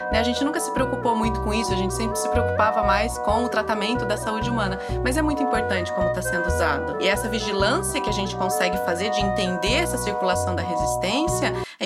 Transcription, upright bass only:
0, 0, Header, 1, 2, 480
1, 0, Start_track
1, 0, Tempo, 455235
1, 123, Time_signature, 7, 3, 24, 8
1, 12271, End_track
2, 0, Start_track
2, 0, Title_t, "Upright bass"
2, 0, Program_c, 0, 32
2, 122, Note_on_c, 0, 40, 74
2, 536, Note_off_c, 0, 40, 0
2, 813, Note_on_c, 0, 35, 81
2, 1107, Note_off_c, 0, 35, 0
2, 1302, Note_on_c, 0, 36, 86
2, 1596, Note_off_c, 0, 36, 0
2, 1776, Note_on_c, 0, 35, 85
2, 2197, Note_off_c, 0, 35, 0
2, 2472, Note_on_c, 0, 42, 80
2, 2770, Note_off_c, 0, 42, 0
2, 2980, Note_on_c, 0, 35, 74
2, 3274, Note_off_c, 0, 35, 0
2, 3464, Note_on_c, 0, 40, 82
2, 3881, Note_off_c, 0, 40, 0
2, 4166, Note_on_c, 0, 35, 74
2, 4460, Note_off_c, 0, 35, 0
2, 4653, Note_on_c, 0, 36, 92
2, 4949, Note_off_c, 0, 36, 0
2, 5157, Note_on_c, 0, 35, 89
2, 5571, Note_off_c, 0, 35, 0
2, 5849, Note_on_c, 0, 42, 78
2, 6142, Note_off_c, 0, 42, 0
2, 6337, Note_on_c, 0, 35, 92
2, 6632, Note_off_c, 0, 35, 0
2, 6833, Note_on_c, 0, 40, 99
2, 7249, Note_off_c, 0, 40, 0
2, 7528, Note_on_c, 0, 35, 74
2, 7823, Note_off_c, 0, 35, 0
2, 8009, Note_on_c, 0, 36, 94
2, 8308, Note_off_c, 0, 36, 0
2, 8516, Note_on_c, 0, 35, 83
2, 8933, Note_off_c, 0, 35, 0
2, 9200, Note_on_c, 0, 42, 68
2, 9500, Note_off_c, 0, 42, 0
2, 9700, Note_on_c, 0, 35, 87
2, 9998, Note_off_c, 0, 35, 0
2, 10192, Note_on_c, 0, 35, 99
2, 10613, Note_off_c, 0, 35, 0
2, 10889, Note_on_c, 0, 42, 73
2, 11188, Note_off_c, 0, 42, 0
2, 11384, Note_on_c, 0, 35, 77
2, 11683, Note_off_c, 0, 35, 0
2, 11885, Note_on_c, 0, 35, 96
2, 12271, Note_off_c, 0, 35, 0
2, 12271, End_track
0, 0, End_of_file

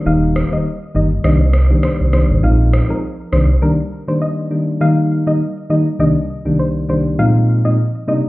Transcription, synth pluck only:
0, 0, Header, 1, 2, 480
1, 0, Start_track
1, 0, Key_signature, -3, "major"
1, 0, Tempo, 594059
1, 47, Time_signature, 4, 2, 24, 8
1, 6697, End_track
2, 0, Start_track
2, 0, Title_t, "Synth pluck"
2, 0, Program_c, 0, 84
2, 53, Note_on_c, 0, 77, 99
2, 163, Note_off_c, 0, 77, 0
2, 427, Note_on_c, 0, 75, 80
2, 515, Note_off_c, 0, 75, 0
2, 774, Note_on_c, 0, 75, 82
2, 883, Note_off_c, 0, 75, 0
2, 1011, Note_on_c, 0, 75, 92
2, 1359, Note_off_c, 0, 75, 0
2, 1492, Note_on_c, 0, 72, 78
2, 1602, Note_off_c, 0, 72, 0
2, 1730, Note_on_c, 0, 72, 77
2, 1841, Note_off_c, 0, 72, 0
2, 1970, Note_on_c, 0, 77, 94
2, 2081, Note_off_c, 0, 77, 0
2, 2346, Note_on_c, 0, 70, 85
2, 2435, Note_off_c, 0, 70, 0
2, 2690, Note_on_c, 0, 72, 84
2, 2801, Note_off_c, 0, 72, 0
2, 2928, Note_on_c, 0, 70, 85
2, 3040, Note_off_c, 0, 70, 0
2, 3299, Note_on_c, 0, 72, 85
2, 3391, Note_off_c, 0, 72, 0
2, 3406, Note_on_c, 0, 75, 86
2, 3756, Note_off_c, 0, 75, 0
2, 3888, Note_on_c, 0, 77, 109
2, 4000, Note_off_c, 0, 77, 0
2, 4260, Note_on_c, 0, 75, 82
2, 4351, Note_off_c, 0, 75, 0
2, 4607, Note_on_c, 0, 75, 83
2, 4719, Note_off_c, 0, 75, 0
2, 4849, Note_on_c, 0, 75, 101
2, 5198, Note_off_c, 0, 75, 0
2, 5328, Note_on_c, 0, 72, 84
2, 5440, Note_off_c, 0, 72, 0
2, 5572, Note_on_c, 0, 72, 83
2, 5682, Note_off_c, 0, 72, 0
2, 5810, Note_on_c, 0, 77, 106
2, 5921, Note_off_c, 0, 77, 0
2, 6181, Note_on_c, 0, 75, 88
2, 6272, Note_off_c, 0, 75, 0
2, 6533, Note_on_c, 0, 75, 83
2, 6642, Note_off_c, 0, 75, 0
2, 6697, End_track
0, 0, End_of_file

